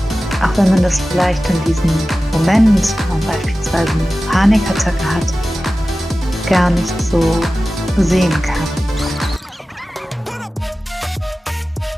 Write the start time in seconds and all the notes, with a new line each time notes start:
Already playing: A3 C4 G4
0.10 A1 A3 F#4, kick, open hi-hat
0.21 A1 E4, closed hi-hat, tambourine
0.32 E4, kick, clap, closed hi-hat, ride, tambourine
0.43 A1 A3 F#4, closed hi-hat, tambourine
0.55 A1 E4, open hi-hat
0.66 A1 E4, tambourine
0.77 D3 D4 E4 A4 B4 D5, kick, closed hi-hat, ride, tambourine
0.88 D2 D4, closed hi-hat, tambourine
0.99 D2 D4, open hi-hat
1.10 D2 D4 B4, closed hi-hat, tambourine
1.21 D4, kick, clap, closed hi-hat, ride, tambourine
1.32 D2 D4, closed hi-hat, tambourine
1.44 D1 D4 B4, open hi-hat
1.55 D2 D4, closed hi-hat, tambourine
1.66 D4, kick, closed hi-hat, ride, tambourine
1.77 D2 A4 C5, closed hi-hat, tambourine
1.88 D2 D4, open hi-hat
1.99 D2, closed hi-hat, tambourine
2.10 D4, kick, clap, closed hi-hat, ride, tambourine
2.21 D2 D4, closed hi-hat, tambourine
2.32 D2 G4 B4, open hi-hat
2.44 D2 G4, tambourine
2.55 B3 G4, kick, closed hi-hat, ride, tambourine
2.66 G1 G4 B4, closed hi-hat, tambourine
2.77 G1 G4, open hi-hat
2.88 G1 G4, tambourine
2.99 G4 B4, kick, clap, closed hi-hat, ride, tambourine
3.10 G1 G4, closed hi-hat, tambourine
3.21 G2 G4, open hi-hat
3.32 G1 F#4 A4, closed hi-hat, tambourine
3.44 G4, kick, closed hi-hat, ride, tambourine
3.55 G1 G4, closed hi-hat, tambourine
3.66 G1 G4 B4, kick, open hi-hat
3.77 G1 G4, closed hi-hat, tambourine
3.88 G4, kick, clap, closed hi-hat, ride, tambourine
3.99 D1 B4 D5, closed hi-hat, tambourine
4.10 G1 G4, open hi-hat
4.21 G1 G4, closed hi-hat, tambourine
4.32 E3 F#4 G4 B4, kick, closed hi-hat, ride, tambourine
4.43 E1 E4, closed hi-hat, tambourine
4.55 E1 E4, open hi-hat
4.66 E1 E4 G4, closed hi-hat, tambourine
4.77 E4, kick, clap, closed hi-hat, ride, tambourine
4.88 E1 E4, closed hi-hat, tambourine
4.99 E2 E4 G4, open hi-hat
5.10 E1 E4, closed hi-hat, tambourine
5.21 E4, kick, closed hi-hat, ride, tambourine
5.32 E1 F#4 A4, closed hi-hat, tambourine
5.43 E1 E4, open hi-hat
5.55 E1, tambourine
5.66 E4, kick, clap, closed hi-hat, ride, tambourine
5.77 E1 E4, closed hi-hat, tambourine
5.88 E1 E4 G4, open hi-hat
5.99 E1 E4, tambourine
6.10 A3 C4 E4 G4, kick, closed hi-hat, ride, tambourine
6.21 A1 C4 A4, closed hi-hat, tambourine
6.32 A1 E4, open hi-hat
6.43 A1 E4, closed hi-hat, tambourine
6.55 E4 G4, kick, clap, closed hi-hat, ride, tambourine
6.66 A1 E4, closed hi-hat, tambourine
6.77 A2 E4, open hi-hat
6.88 A1 A3 F#4, closed hi-hat, tambourine
6.99 E4, kick, closed hi-hat, ride, tambourine
7.10 A1 E4, closed hi-hat, tambourine
7.21 A1 A3 F#4, kick, open hi-hat
7.32 A1 E4, closed hi-hat, tambourine
7.43 E4, kick, clap, closed hi-hat, ride, tambourine
7.55 A1 A3 F#4, closed hi-hat, tambourine
7.66 A1 E4, open hi-hat
7.77 A1 E4, tambourine
7.88 D3 D4 E4 A4 B4 D5, kick, closed hi-hat, ride, tambourine
7.99 D2 D4, closed hi-hat, tambourine
8.10 D2 D4, open hi-hat
8.21 D2 D4 B4, closed hi-hat, tambourine
8.32 D4, kick, clap, closed hi-hat, ride, tambourine
8.44 D2 D4, closed hi-hat, tambourine
8.55 D1 D4 B4, open hi-hat
8.66 D2 D4, closed hi-hat, tambourine
8.77 D4, kick, closed hi-hat, ride, tambourine
8.88 D2 A4 C5, closed hi-hat, tambourine
8.99 D2 D4, open hi-hat
9.10 D2, closed hi-hat, tambourine
9.21 D4, kick, clap, closed hi-hat, ride, tambourine
9.32 D2 D4, closed hi-hat, tambourine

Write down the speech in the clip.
Auch wenn man das vielleicht in diesem Moment, wenn man beispielsweise eine Panikattacke hat, gar nicht so sehen kann.